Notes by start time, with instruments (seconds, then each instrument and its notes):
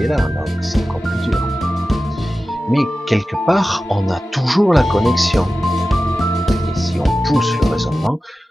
Already playing: fingered electric bass E2, string section D#3 D4 G4, celesta G6
0.04 closed hi-hat
0.18 fingered electric bass F1, string section A3 E4 F4, celesta G6, kick, closed hi-hat
0.46 fingered electric bass F2, closed hi-hat
0.63 closed hi-hat
0.74 fingered electric bass F1, kick, snare, closed hi-hat, high conga
1.04 fingered electric bass F2, celesta F6, open hi-hat, muted conga
1.19 closed hi-hat
1.32 fingered electric bass C2, celesta E6, kick, closed hi-hat, muted conga
1.49 closed hi-hat
1.61 fingered electric bass F2, celesta D6, closed hi-hat, muted conga
1.76 closed hi-hat
1.90 fingered electric bass D2, celesta C6, kick, snare, closed hi-hat, high conga
2.05 closed hi-hat
2.18 fingered electric bass A1, snare, open hi-hat, high conga
2.34 closed hi-hat
2.47 string section D3 A#3 A4, celesta A#5
2.77 celesta D6
3.33 string section A3 E4 F4, celesta A5
4.76 fingered electric bass F1, string section A3 E4 F4, celesta A5, kick, crash
4.91 closed hi-hat
5.05 fingered electric bass F2, celesta C6, closed hi-hat, muted conga
5.21 closed hi-hat
5.33 fingered electric bass F1, kick, snare, tambourine, high conga
5.48 fingered electric bass F1, closed hi-hat
5.63 fingered electric bass F2, celesta C6, open hi-hat, muted conga
5.78 closed hi-hat
5.91 fingered electric bass F1, celesta D6, kick, closed hi-hat, muted conga
6.07 closed hi-hat
6.19 fingered electric bass F2, celesta E6, closed hi-hat, muted conga
6.35 closed hi-hat
6.48 fingered electric bass F1, kick, snare, tambourine, high conga
6.63 closed hi-hat
6.76 fingered electric bass F2, open hi-hat, high conga
6.92 closed hi-hat
7.05 fingered electric bass A#1, string section D3 A#3 A4, celesta A5, kick, closed hi-hat
7.34 fingered electric bass A#2, celesta C6, closed hi-hat, muted conga
7.50 closed hi-hat
7.62 fingered electric bass A#1, kick, snare, tambourine, high conga
7.77 fingered electric bass A#1
7.91 fingered electric bass D#3, string section D#3 D4 G4, open hi-hat, muted conga